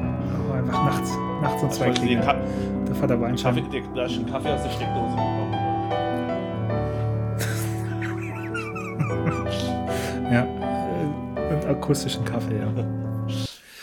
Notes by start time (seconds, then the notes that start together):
0.02 B1
0.19 F#2
0.39 A3
0.57 B3
0.73 E4 F#5 A5 C#6
0.93 F#4
1.10 A4 B5
1.29 B4
1.44 A4 E5 F#5 A5
1.63 E4
1.80 B3 F#5
2.00 F#2
2.17 C2 B4 C5 E5
2.39 G2
2.57 G3
2.75 B3
2.95 E4
3.13 F#4
3.31 G4
3.52 F#4
3.70 G4
3.90 E4
4.09 B3
4.29 G2
4.45 D2 B4 D5 F#5
4.66 A2
4.82 F#3 G5
5.01 B3
5.17 E4 E5 F#5 A5
5.37 F#4
5.53 E4 G5
5.74 F#4
5.91 E4 B4 D5 F#5
6.12 B3
6.29 F#3 E5
6.52 A2
6.70 D2 F#4 A4 D5
6.92 A2
7.13 F#3
7.32 A3
7.50 E4
7.73 F#4
7.90 E4
8.10 F#4
8.29 E4 F#5 A5
8.36 E6 F#6
8.50 A3
8.73 F#3
8.93 A2
9.10 E2 E4 G4 B4
9.39 G3
9.46 D5
9.61 B3
9.68 F#5
9.87 B2 G4 B4 E5
10.14 B3
10.25 F#5
10.40 G3
10.61 B3 D5 E5 G5
10.89 B2
11.14 B3
11.37 D2 F#4 A4 D5
11.62 F#3
11.87 C4
12.12 A2
12.35 C4
12.59 F#3
12.80 C4
13.04 A2
13.29 C4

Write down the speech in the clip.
Oh, einfach nachts, nachts und zwei Klingeln. Der Vater war anscheinend. Kaffee, da hast du ja. einen Kaffee aus der Steckdose bekommen, quasi. ja, äh, einen akustischen Kaffee, ja.